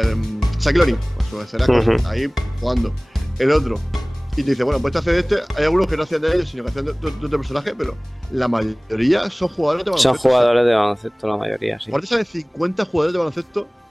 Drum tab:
HH |xxxxxxoxxxxxxxxx|xxxxxxoxxxoxxxxx|xxxxxxoxxxxxxxxx|xxxxxxxxxxxxxxxx|
SD |--r-r-------r---|----r-------r---|----r-------r---|--r-r-------r---|
BD |o-o-o-o-o-o-o-o-|o-o-o-o-o-o-o-o-|o-o-o-o-o-o-o-o-|o-o-o-o-o-o-o-o-|